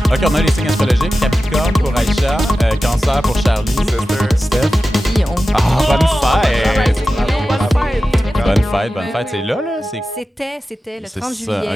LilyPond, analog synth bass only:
\new Staff \with { instrumentName = "Analog synth bass" } { \clef bass \time 4/4 \tempo 4 = 141 r16 aes,,16 aes,,16 ees,,16 r16 aes,16 aes,16 aes,16 r16 ees,,16 ees,,16 ees,,16 r16 aes,,16 aes,,16 aes,,16 | r16 aes,,16 aes,,16 aes,,16 r16 aes,,16 aes,,16 aes,,16 r16 aes,,16 aes,,16 aes,,16 r16 aes,,16 aes,,16 aes,,16 | r16 aes,,16 aes,,16 ees,,16 r16 aes,16 aes,16 aes,16 r16 aes,,16 aes,,16 aes,16 r16 aes,,16 aes,16 aes,,16 | r16 aes,,16 aes,,16 aes,,16 r16 aes,,16 aes,,16 aes,,16 r16 aes,,16 aes,,16 aes,,16 r16 aes,,16 aes,,16 aes,,16 |
r16 aes,,16 aes,,16 ees,,16 r16 aes,16 aes,16 aes,16 r16 ees,,16 ees,,16 ees,,16 r16 aes,,16 aes,,16 aes,,16 | aes,,8 r2. r8 | }